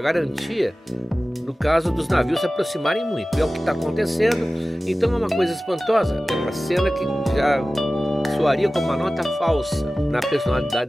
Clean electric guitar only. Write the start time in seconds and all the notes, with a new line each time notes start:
Already playing: B4
2.36 D5
2.86 E5
5.32 F#5
5.81 D5
6.30 C5
6.79 C#5
7.78 D5
8.76 E5
9.25 D5
10.24 D5
10.73 F#5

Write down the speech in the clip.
garantia, no caso dos navios se aproximarem muito. É o que está acontecendo, então é uma coisa espantosa. É uma cena que já soaria como uma nota falsa na personalidade